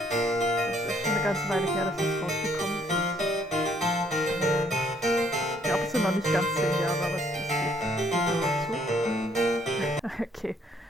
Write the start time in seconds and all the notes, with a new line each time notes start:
Already playing: D#4
0.11 A#2 D4 F5
0.41 F4
0.57 D#5
0.73 D5
0.89 C5 D#5
1.04 D3 A#4 F5
1.35 A4
1.51 G4
1.67 F4
1.98 D#3 G4 G5
2.29 A4 D#5
2.44 A#4
2.59 G4 D5
2.89 F3 F4
3.19 G3 D#4
3.51 D#3 F4
3.66 G4
3.81 F3 A4 C5
4.11 D#3 A#4
4.26 C5
4.41 D3 A#4
4.71 C3 A4 D#5
5.02 A#2 A#4 G5
5.17 C5
5.32 C3 A4 F5
5.64 D3 A#4 D#5
5.94 F3 D5
6.25 D#3 A#4 C5
6.41 C5
6.56 D3 A#4
6.72 C5
6.88 D5
7.02 D#5
7.18 F5
7.34 G5
7.49 D3 A4 F5
7.81 A2
7.98 G4
8.12 F3 F4
8.26 E3 G4
8.42 D3 A4
8.73 C3
8.88 A#2
9.04 A2
9.35 A#2 A#4 G5
9.66 C3 G4
9.82 D3